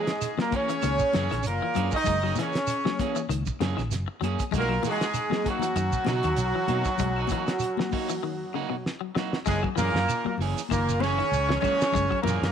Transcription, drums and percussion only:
0.07 snare medium
0.07 closed hi-hat medium
0.07 shekere soft
0.21 closed hi-hat medium
0.21 claves medium
0.21 shekere medium
0.38 snare medium
0.38 high conga medium
0.51 kick medium
0.51 closed hi-hat medium
0.51 high conga medium
0.51 shekere soft
0.69 closed hi-hat medium
0.69 shekere medium
0.82 snare soft
0.82 closed hi-hat medium
0.82 high conga medium
0.82 claves medium
0.82 shekere medium
0.99 kick medium
0.99 shekere medium
1.13 snare medium
1.13 closed hi-hat soft
1.13 high conga loud
1.30 snare soft
1.30 closed hi-hat medium
1.30 claves medium
1.30 shekere soft
1.43 closed hi-hat medium
1.43 shekere medium
1.74 closed hi-hat medium
1.74 low conga medium
1.74 claves medium
1.74 shekere soft
1.91 kick medium
1.91 shekere medium
2.04 kick medium
2.04 closed hi-hat medium
2.04 low conga medium
2.04 shekere medium
2.23 claves medium
2.36 snare soft
2.36 closed hi-hat medium
2.36 high conga loud
2.36 shekere medium
2.53 snare medium
2.53 closed hi-hat medium
2.53 shekere soft
2.67 closed hi-hat medium
2.67 claves medium
2.67 shekere loud
2.85 snare medium
2.85 high conga medium
2.99 kick medium
2.99 snare soft
2.99 closed hi-hat medium
2.99 high conga medium
2.99 shekere soft
3.16 shekere medium
3.29 closed hi-hat medium
3.29 high conga medium
3.29 claves medium
3.29 shekere medium
3.46 kick medium
3.46 shekere medium
3.61 snare medium
3.61 closed hi-hat medium
3.61 high conga loud
3.78 snare soft
3.78 claves medium
3.78 shekere soft
3.91 snare soft
3.91 closed hi-hat medium
3.91 shekere medium
4.22 closed hi-hat medium
4.22 high conga medium
4.22 low conga medium
4.22 claves medium
4.22 shekere soft
4.39 kick medium
4.39 closed hi-hat medium
4.39 shekere medium
4.51 kick loud
4.51 closed hi-hat medium
4.51 low conga medium
4.51 shekere medium
4.69 claves medium
4.83 closed hi-hat medium
4.83 high conga medium
4.83 shekere medium
5.01 snare medium
5.01 closed hi-hat medium
5.01 shekere soft
5.14 closed hi-hat medium
5.14 claves medium
5.14 shekere medium
5.30 snare medium
5.30 high conga medium
5.44 kick medium
5.44 closed hi-hat medium
5.44 high conga medium
5.44 shekere soft
5.59 closed hi-hat medium
5.59 high conga medium
5.59 low conga medium
5.59 shekere medium
5.76 closed hi-hat medium
5.76 claves medium
5.76 shekere medium
5.93 kick medium
5.93 shekere medium
6.05 snare medium
6.05 closed hi-hat soft
6.05 high conga loud
6.23 closed hi-hat medium
6.23 claves medium
6.23 shekere soft
6.37 closed hi-hat medium
6.37 shekere medium
6.68 closed hi-hat medium
6.68 high conga medium
6.68 low conga medium
6.68 claves medium
6.68 shekere soft
6.85 kick medium
6.85 snare soft
6.85 shekere medium
6.98 kick medium
6.98 closed hi-hat medium
6.98 low conga medium
6.98 shekere medium
7.16 claves medium
7.27 kick medium
7.27 closed hi-hat medium
7.27 high conga medium
7.27 shekere medium
7.47 snare medium
7.47 closed hi-hat soft
7.47 shekere soft
7.59 closed hi-hat medium
7.59 claves medium
7.59 shekere medium
7.77 snare medium
7.77 high conga medium
7.91 kick medium
7.91 open hi-hat medium
7.91 high conga medium
7.91 shekere soft
8.09 shekere medium
8.86 snare medium
9.16 snare medium
9.33 snare medium
9.46 kick loud
9.46 ride bell medium
9.46 low conga medium
9.46 shekere medium
9.63 kick medium
9.63 claves medium
9.78 ride bell medium
9.78 high conga loud
9.78 shekere medium
9.95 snare medium
9.95 shekere soft
10.08 ride bell medium
10.08 claves medium
10.08 shekere loud
10.25 high conga medium
10.38 open hi-hat medium
10.38 high conga medium
10.38 shekere soft
10.58 shekere medium
10.69 kick medium
10.69 ride bell medium
10.69 high conga medium
10.69 claves medium
10.69 shekere medium
10.89 shekere loud
11.00 snare soft
11.00 ride bell soft
11.00 high conga loud
11.18 claves medium
11.18 shekere soft
11.33 ride bell medium
11.33 shekere medium
11.50 snare medium
11.62 kick medium
11.62 ride bell medium
11.62 low conga medium
11.62 claves medium
11.62 shekere soft
11.81 snare medium
11.81 ride bell medium
11.81 shekere medium
11.92 kick loud
11.92 ride bell medium
11.92 low conga loud
11.92 shekere medium
12.12 kick medium
12.12 claves medium
12.23 snare soft
12.23 ride bell medium
12.23 high conga loud
12.28 shekere medium
12.43 snare medium
12.43 ride bell medium
12.43 shekere soft

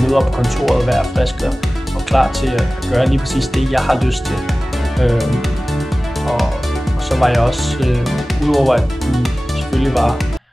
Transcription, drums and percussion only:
0.09 closed hi-hat soft
0.20 kick loud
0.20 closed hi-hat medium
0.33 closed hi-hat soft
0.44 snare loud
0.44 closed hi-hat medium
0.44 open hi-hat loud
0.56 snare loud
0.56 closed hi-hat medium
0.56 closed hi-hat soft
0.68 finger snap loud
0.68 kick loud
0.68 snare loud
0.68 closed hi-hat medium
0.80 snare loud
0.80 closed hi-hat medium
0.80 closed hi-hat soft
0.92 closed hi-hat medium
0.92 open hi-hat loud
1.04 closed hi-hat soft
1.16 kick loud
1.16 closed hi-hat medium
1.28 snare soft
1.28 closed hi-hat soft
1.39 closed hi-hat medium
1.39 open hi-hat loud
1.52 closed hi-hat soft
1.63 finger snap loud
1.63 kick loud
1.63 snare loud
1.63 closed hi-hat medium
1.75 closed hi-hat soft
1.87 closed hi-hat medium
1.87 open hi-hat loud
1.99 closed hi-hat soft
2.11 kick loud
2.11 closed hi-hat medium
2.23 closed hi-hat soft
2.35 closed hi-hat medium
2.35 open hi-hat loud
2.47 closed hi-hat soft
2.59 finger snap loud
2.59 kick loud
2.59 snare loud
2.59 closed hi-hat medium
2.71 snare medium
2.71 closed hi-hat soft
2.82 closed hi-hat medium
2.82 open hi-hat loud
2.94 closed hi-hat soft
3.06 kick loud
3.06 closed hi-hat medium
3.18 closed hi-hat soft
3.30 snare medium
3.30 closed hi-hat medium
3.30 open hi-hat loud
3.42 closed hi-hat soft
3.54 finger snap loud
3.54 kick loud
3.54 snare loud
3.54 closed hi-hat medium
3.66 closed hi-hat soft
3.78 open hi-hat loud
3.78 open hi-hat medium
3.90 closed hi-hat soft
4.01 kick loud
4.01 closed hi-hat medium
4.14 closed hi-hat soft
4.25 closed hi-hat medium
4.25 open hi-hat loud
4.37 closed hi-hat soft
4.49 finger snap loud
4.49 kick loud
4.49 snare loud
4.49 closed hi-hat medium
4.61 closed hi-hat soft
4.73 closed hi-hat medium
4.73 open hi-hat loud
4.85 closed hi-hat soft
4.97 kick loud
4.97 closed hi-hat medium
5.09 snare soft
5.09 closed hi-hat soft
5.20 closed hi-hat medium
5.20 open hi-hat loud
5.33 closed hi-hat soft
5.44 finger snap loud
5.44 kick loud
5.44 snare loud
5.44 closed hi-hat medium
5.56 closed hi-hat soft
5.68 closed hi-hat medium
5.68 open hi-hat loud
5.80 closed hi-hat soft
5.92 kick loud
5.92 closed hi-hat medium
6.04 closed hi-hat soft
6.16 closed hi-hat medium
6.16 open hi-hat loud
6.28 closed hi-hat soft
6.39 finger snap loud
6.39 kick loud
6.39 snare loud
6.39 closed hi-hat medium
6.52 snare medium
6.52 closed hi-hat soft
6.63 closed hi-hat medium
6.63 open hi-hat loud
6.75 closed hi-hat soft
6.87 kick loud
6.87 closed hi-hat medium
6.99 closed hi-hat soft
7.11 snare medium
7.11 closed hi-hat medium
7.11 open hi-hat loud
7.23 closed hi-hat soft
7.35 finger snap loud
7.35 kick loud
7.35 snare loud
7.35 closed hi-hat medium
7.47 closed hi-hat soft
7.58 snare loud
7.58 closed hi-hat medium
7.58 open hi-hat loud
7.71 closed hi-hat soft
7.82 kick loud
7.82 closed hi-hat medium
7.94 closed hi-hat soft
8.06 snare loud
8.06 closed hi-hat medium
8.06 open hi-hat loud
8.18 snare loud
8.18 closed hi-hat soft
8.18 closed hi-hat medium
8.30 finger snap loud
8.30 kick loud
8.30 snare loud
8.30 closed hi-hat medium
8.42 snare loud
8.42 closed hi-hat soft
8.42 closed hi-hat medium
8.54 closed hi-hat medium
8.54 open hi-hat loud
8.66 closed hi-hat soft
8.78 kick loud
8.78 closed hi-hat medium
8.90 snare soft
8.90 closed hi-hat soft
9.01 closed hi-hat medium
9.01 open hi-hat loud
9.14 closed hi-hat soft
9.25 finger snap loud
9.25 kick loud
9.25 snare loud
9.25 closed hi-hat medium
9.37 closed hi-hat soft
9.49 closed hi-hat medium
9.49 open hi-hat loud
9.61 closed hi-hat soft
9.73 kick loud
9.73 closed hi-hat medium
9.85 closed hi-hat soft
9.97 closed hi-hat medium
9.97 open hi-hat loud
10.09 closed hi-hat soft
10.20 finger snap loud
10.20 kick loud
10.20 snare loud
10.20 closed hi-hat medium
10.33 snare medium
10.33 closed hi-hat soft

